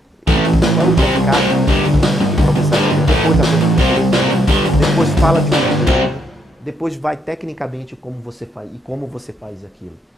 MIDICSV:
0, 0, Header, 1, 4, 480
1, 0, Start_track
1, 0, Key_signature, 0, "major"
1, 0, Tempo, 350467
1, 375, Time_signature, 4, 2, 24, 8
1, 6136, Tempo, 346021
1, 11242, End_track
2, 0, Start_track
2, 0, Title_t, "Overdriven electric guitar"
2, 0, Program_c, 0, 29
2, 378, Note_on_c, 0, 45, 77
2, 389, Note_on_c, 0, 52, 82
2, 393, Note_on_c, 0, 57, 94
2, 602, Note_off_c, 0, 45, 0
2, 607, Note_off_c, 0, 52, 0
2, 609, Note_off_c, 0, 57, 0
2, 617, Note_on_c, 0, 45, 63
2, 630, Note_on_c, 0, 52, 74
2, 831, Note_off_c, 0, 45, 0
2, 838, Note_off_c, 0, 52, 0
2, 867, Note_on_c, 0, 45, 61
2, 875, Note_on_c, 0, 52, 68
2, 1077, Note_off_c, 0, 45, 0
2, 1081, Note_off_c, 0, 52, 0
2, 1106, Note_on_c, 0, 45, 58
2, 1110, Note_on_c, 0, 52, 79
2, 1316, Note_off_c, 0, 45, 0
2, 1318, Note_off_c, 0, 52, 0
2, 1341, Note_on_c, 0, 48, 88
2, 1344, Note_on_c, 0, 55, 97
2, 1357, Note_on_c, 0, 60, 94
2, 1563, Note_off_c, 0, 48, 0
2, 1565, Note_off_c, 0, 55, 0
2, 1571, Note_off_c, 0, 60, 0
2, 1590, Note_on_c, 0, 48, 55
2, 1591, Note_on_c, 0, 55, 69
2, 1798, Note_off_c, 0, 48, 0
2, 1799, Note_off_c, 0, 55, 0
2, 1820, Note_on_c, 0, 48, 87
2, 1839, Note_on_c, 0, 55, 84
2, 1846, Note_on_c, 0, 60, 96
2, 2043, Note_off_c, 0, 48, 0
2, 2053, Note_off_c, 0, 55, 0
2, 2057, Note_off_c, 0, 60, 0
2, 2069, Note_on_c, 0, 48, 61
2, 2072, Note_on_c, 0, 55, 78
2, 2278, Note_off_c, 0, 48, 0
2, 2280, Note_off_c, 0, 55, 0
2, 2309, Note_on_c, 0, 43, 75
2, 2314, Note_on_c, 0, 50, 95
2, 2325, Note_on_c, 0, 55, 96
2, 2522, Note_off_c, 0, 43, 0
2, 2531, Note_off_c, 0, 50, 0
2, 2536, Note_off_c, 0, 55, 0
2, 2538, Note_on_c, 0, 43, 63
2, 2549, Note_on_c, 0, 50, 74
2, 2754, Note_off_c, 0, 43, 0
2, 2759, Note_off_c, 0, 50, 0
2, 2777, Note_on_c, 0, 50, 68
2, 2780, Note_on_c, 0, 43, 64
2, 2993, Note_off_c, 0, 50, 0
2, 2995, Note_off_c, 0, 43, 0
2, 3017, Note_on_c, 0, 43, 72
2, 3020, Note_on_c, 0, 50, 76
2, 3233, Note_off_c, 0, 43, 0
2, 3235, Note_off_c, 0, 50, 0
2, 3262, Note_on_c, 0, 43, 69
2, 3275, Note_on_c, 0, 50, 86
2, 3476, Note_off_c, 0, 43, 0
2, 3482, Note_off_c, 0, 50, 0
2, 3498, Note_on_c, 0, 43, 63
2, 3507, Note_on_c, 0, 50, 70
2, 3714, Note_off_c, 0, 43, 0
2, 3719, Note_off_c, 0, 50, 0
2, 3741, Note_on_c, 0, 43, 83
2, 3748, Note_on_c, 0, 50, 92
2, 3760, Note_on_c, 0, 55, 92
2, 3966, Note_off_c, 0, 43, 0
2, 3969, Note_off_c, 0, 50, 0
2, 3975, Note_off_c, 0, 55, 0
2, 3990, Note_on_c, 0, 43, 70
2, 3992, Note_on_c, 0, 50, 80
2, 4201, Note_off_c, 0, 43, 0
2, 4201, Note_off_c, 0, 50, 0
2, 4217, Note_on_c, 0, 45, 82
2, 4230, Note_on_c, 0, 52, 85
2, 4236, Note_on_c, 0, 57, 84
2, 4443, Note_off_c, 0, 45, 0
2, 4445, Note_off_c, 0, 52, 0
2, 4453, Note_off_c, 0, 57, 0
2, 4461, Note_on_c, 0, 52, 80
2, 4465, Note_on_c, 0, 45, 74
2, 4676, Note_off_c, 0, 52, 0
2, 4678, Note_off_c, 0, 45, 0
2, 4711, Note_on_c, 0, 45, 67
2, 4716, Note_on_c, 0, 52, 81
2, 4920, Note_off_c, 0, 45, 0
2, 4923, Note_off_c, 0, 52, 0
2, 4963, Note_on_c, 0, 45, 69
2, 4963, Note_on_c, 0, 52, 76
2, 5166, Note_off_c, 0, 45, 0
2, 5166, Note_off_c, 0, 52, 0
2, 5194, Note_on_c, 0, 48, 89
2, 5204, Note_on_c, 0, 55, 94
2, 5208, Note_on_c, 0, 60, 103
2, 5411, Note_off_c, 0, 48, 0
2, 5416, Note_off_c, 0, 55, 0
2, 5418, Note_off_c, 0, 60, 0
2, 5432, Note_on_c, 0, 48, 65
2, 5437, Note_on_c, 0, 55, 80
2, 5640, Note_off_c, 0, 48, 0
2, 5642, Note_off_c, 0, 55, 0
2, 5663, Note_on_c, 0, 48, 83
2, 5671, Note_on_c, 0, 55, 89
2, 5679, Note_on_c, 0, 60, 94
2, 5884, Note_off_c, 0, 48, 0
2, 5888, Note_off_c, 0, 55, 0
2, 5892, Note_off_c, 0, 60, 0
2, 5899, Note_on_c, 0, 48, 62
2, 5905, Note_on_c, 0, 55, 71
2, 6112, Note_off_c, 0, 48, 0
2, 6115, Note_off_c, 0, 55, 0
2, 6129, Note_on_c, 0, 43, 78
2, 6133, Note_on_c, 0, 50, 83
2, 6147, Note_on_c, 0, 55, 93
2, 6359, Note_off_c, 0, 43, 0
2, 6361, Note_off_c, 0, 50, 0
2, 6368, Note_off_c, 0, 55, 0
2, 6403, Note_on_c, 0, 43, 67
2, 6408, Note_on_c, 0, 50, 74
2, 6607, Note_off_c, 0, 43, 0
2, 6609, Note_off_c, 0, 50, 0
2, 6634, Note_on_c, 0, 43, 68
2, 6645, Note_on_c, 0, 50, 73
2, 6843, Note_off_c, 0, 43, 0
2, 6848, Note_off_c, 0, 50, 0
2, 6865, Note_on_c, 0, 43, 69
2, 6868, Note_on_c, 0, 50, 74
2, 7079, Note_off_c, 0, 43, 0
2, 7080, Note_off_c, 0, 50, 0
2, 7109, Note_on_c, 0, 43, 70
2, 7110, Note_on_c, 0, 50, 78
2, 7321, Note_off_c, 0, 43, 0
2, 7321, Note_off_c, 0, 50, 0
2, 7348, Note_on_c, 0, 50, 69
2, 7352, Note_on_c, 0, 43, 64
2, 7561, Note_off_c, 0, 50, 0
2, 7563, Note_off_c, 0, 43, 0
2, 7587, Note_on_c, 0, 43, 83
2, 7598, Note_on_c, 0, 50, 85
2, 7603, Note_on_c, 0, 55, 90
2, 7798, Note_off_c, 0, 43, 0
2, 7809, Note_off_c, 0, 50, 0
2, 7815, Note_on_c, 0, 43, 65
2, 7818, Note_off_c, 0, 55, 0
2, 7825, Note_on_c, 0, 50, 73
2, 8034, Note_off_c, 0, 43, 0
2, 8040, Note_off_c, 0, 50, 0
2, 8057, Note_on_c, 0, 48, 76
2, 8064, Note_on_c, 0, 55, 92
2, 8077, Note_on_c, 0, 60, 98
2, 8251, Note_off_c, 0, 48, 0
2, 8255, Note_off_c, 0, 55, 0
2, 8261, Note_off_c, 0, 60, 0
2, 11242, End_track
3, 0, Start_track
3, 0, Title_t, "Picked electric bass"
3, 0, Program_c, 1, 34
3, 372, Note_on_c, 1, 33, 80
3, 765, Note_off_c, 1, 33, 0
3, 886, Note_on_c, 1, 33, 77
3, 1069, Note_off_c, 1, 33, 0
3, 1102, Note_on_c, 1, 35, 88
3, 1345, Note_off_c, 1, 35, 0
3, 1345, Note_on_c, 1, 36, 87
3, 1537, Note_off_c, 1, 36, 0
3, 1572, Note_on_c, 1, 36, 79
3, 1770, Note_off_c, 1, 36, 0
3, 1801, Note_on_c, 1, 36, 90
3, 2003, Note_off_c, 1, 36, 0
3, 2049, Note_on_c, 1, 48, 86
3, 2248, Note_off_c, 1, 48, 0
3, 2298, Note_on_c, 1, 31, 88
3, 2690, Note_off_c, 1, 31, 0
3, 2766, Note_on_c, 1, 31, 82
3, 2967, Note_off_c, 1, 31, 0
3, 3011, Note_on_c, 1, 31, 92
3, 3210, Note_off_c, 1, 31, 0
3, 3260, Note_on_c, 1, 43, 82
3, 3456, Note_off_c, 1, 43, 0
3, 3503, Note_on_c, 1, 31, 88
3, 3698, Note_off_c, 1, 31, 0
3, 3720, Note_on_c, 1, 31, 84
3, 3924, Note_off_c, 1, 31, 0
3, 3974, Note_on_c, 1, 43, 89
3, 4172, Note_off_c, 1, 43, 0
3, 4220, Note_on_c, 1, 33, 88
3, 4612, Note_off_c, 1, 33, 0
3, 4693, Note_on_c, 1, 33, 79
3, 4891, Note_off_c, 1, 33, 0
3, 4937, Note_on_c, 1, 35, 90
3, 5133, Note_off_c, 1, 35, 0
3, 5174, Note_on_c, 1, 36, 93
3, 5372, Note_off_c, 1, 36, 0
3, 5401, Note_on_c, 1, 36, 83
3, 5603, Note_off_c, 1, 36, 0
3, 5659, Note_on_c, 1, 36, 81
3, 5853, Note_off_c, 1, 36, 0
3, 5913, Note_on_c, 1, 33, 86
3, 6101, Note_off_c, 1, 33, 0
3, 6134, Note_on_c, 1, 31, 86
3, 6529, Note_off_c, 1, 31, 0
3, 6619, Note_on_c, 1, 31, 86
3, 6815, Note_off_c, 1, 31, 0
3, 6867, Note_on_c, 1, 31, 88
3, 7061, Note_off_c, 1, 31, 0
3, 7091, Note_on_c, 1, 43, 89
3, 7291, Note_off_c, 1, 43, 0
3, 7363, Note_on_c, 1, 31, 83
3, 7551, Note_off_c, 1, 31, 0
3, 7586, Note_on_c, 1, 31, 80
3, 7781, Note_off_c, 1, 31, 0
3, 7823, Note_on_c, 1, 43, 80
3, 8019, Note_off_c, 1, 43, 0
3, 8063, Note_on_c, 1, 36, 85
3, 8286, Note_off_c, 1, 36, 0
3, 11242, End_track
4, 0, Start_track
4, 0, Title_t, "Drums"
4, 373, Note_on_c, 9, 46, 75
4, 375, Note_on_c, 9, 36, 100
4, 510, Note_off_c, 9, 46, 0
4, 512, Note_off_c, 9, 36, 0
4, 612, Note_on_c, 9, 46, 61
4, 733, Note_on_c, 9, 36, 92
4, 749, Note_off_c, 9, 46, 0
4, 848, Note_on_c, 9, 46, 69
4, 849, Note_on_c, 9, 38, 109
4, 870, Note_off_c, 9, 36, 0
4, 985, Note_off_c, 9, 46, 0
4, 986, Note_off_c, 9, 38, 0
4, 1097, Note_on_c, 9, 46, 54
4, 1234, Note_off_c, 9, 46, 0
4, 1334, Note_on_c, 9, 36, 111
4, 1335, Note_on_c, 9, 46, 79
4, 1471, Note_off_c, 9, 36, 0
4, 1472, Note_off_c, 9, 46, 0
4, 1583, Note_on_c, 9, 46, 56
4, 1720, Note_off_c, 9, 46, 0
4, 1809, Note_on_c, 9, 46, 79
4, 1810, Note_on_c, 9, 38, 99
4, 1946, Note_off_c, 9, 46, 0
4, 1947, Note_off_c, 9, 38, 0
4, 2052, Note_on_c, 9, 46, 49
4, 2189, Note_off_c, 9, 46, 0
4, 2293, Note_on_c, 9, 36, 105
4, 2297, Note_on_c, 9, 46, 76
4, 2430, Note_off_c, 9, 36, 0
4, 2434, Note_off_c, 9, 46, 0
4, 2537, Note_on_c, 9, 46, 59
4, 2656, Note_on_c, 9, 36, 91
4, 2673, Note_off_c, 9, 46, 0
4, 2775, Note_on_c, 9, 46, 78
4, 2776, Note_on_c, 9, 38, 115
4, 2793, Note_off_c, 9, 36, 0
4, 2912, Note_off_c, 9, 46, 0
4, 2913, Note_off_c, 9, 38, 0
4, 3024, Note_on_c, 9, 46, 51
4, 3160, Note_off_c, 9, 46, 0
4, 3255, Note_on_c, 9, 46, 74
4, 3256, Note_on_c, 9, 36, 107
4, 3392, Note_off_c, 9, 46, 0
4, 3393, Note_off_c, 9, 36, 0
4, 3494, Note_on_c, 9, 46, 49
4, 3631, Note_off_c, 9, 46, 0
4, 3731, Note_on_c, 9, 46, 68
4, 3732, Note_on_c, 9, 38, 103
4, 3868, Note_off_c, 9, 46, 0
4, 3869, Note_off_c, 9, 38, 0
4, 3976, Note_on_c, 9, 46, 50
4, 4113, Note_off_c, 9, 46, 0
4, 4213, Note_on_c, 9, 36, 99
4, 4213, Note_on_c, 9, 46, 73
4, 4350, Note_off_c, 9, 36, 0
4, 4350, Note_off_c, 9, 46, 0
4, 4457, Note_on_c, 9, 46, 55
4, 4576, Note_on_c, 9, 36, 83
4, 4594, Note_off_c, 9, 46, 0
4, 4693, Note_on_c, 9, 46, 73
4, 4694, Note_on_c, 9, 38, 110
4, 4713, Note_off_c, 9, 36, 0
4, 4830, Note_off_c, 9, 46, 0
4, 4831, Note_off_c, 9, 38, 0
4, 4938, Note_on_c, 9, 46, 58
4, 5075, Note_off_c, 9, 46, 0
4, 5172, Note_on_c, 9, 46, 82
4, 5173, Note_on_c, 9, 36, 107
4, 5309, Note_off_c, 9, 46, 0
4, 5310, Note_off_c, 9, 36, 0
4, 5423, Note_on_c, 9, 46, 53
4, 5560, Note_off_c, 9, 46, 0
4, 5650, Note_on_c, 9, 46, 69
4, 5651, Note_on_c, 9, 38, 99
4, 5787, Note_off_c, 9, 46, 0
4, 5788, Note_off_c, 9, 38, 0
4, 5894, Note_on_c, 9, 46, 55
4, 6031, Note_off_c, 9, 46, 0
4, 6129, Note_on_c, 9, 36, 111
4, 6131, Note_on_c, 9, 46, 81
4, 6268, Note_off_c, 9, 36, 0
4, 6270, Note_off_c, 9, 46, 0
4, 6377, Note_on_c, 9, 46, 58
4, 6491, Note_on_c, 9, 36, 89
4, 6515, Note_off_c, 9, 46, 0
4, 6609, Note_on_c, 9, 46, 76
4, 6610, Note_on_c, 9, 38, 112
4, 6630, Note_off_c, 9, 36, 0
4, 6748, Note_off_c, 9, 46, 0
4, 6749, Note_off_c, 9, 38, 0
4, 6860, Note_on_c, 9, 46, 54
4, 6999, Note_off_c, 9, 46, 0
4, 7095, Note_on_c, 9, 36, 106
4, 7095, Note_on_c, 9, 46, 74
4, 7233, Note_off_c, 9, 36, 0
4, 7234, Note_off_c, 9, 46, 0
4, 7335, Note_on_c, 9, 46, 50
4, 7473, Note_off_c, 9, 46, 0
4, 7573, Note_on_c, 9, 46, 65
4, 7574, Note_on_c, 9, 38, 109
4, 7711, Note_off_c, 9, 46, 0
4, 7713, Note_off_c, 9, 38, 0
4, 7816, Note_on_c, 9, 38, 51
4, 7955, Note_off_c, 9, 38, 0
4, 8062, Note_on_c, 9, 36, 98
4, 8065, Note_on_c, 9, 49, 83
4, 8200, Note_off_c, 9, 36, 0
4, 8204, Note_off_c, 9, 49, 0
4, 11242, End_track
0, 0, End_of_file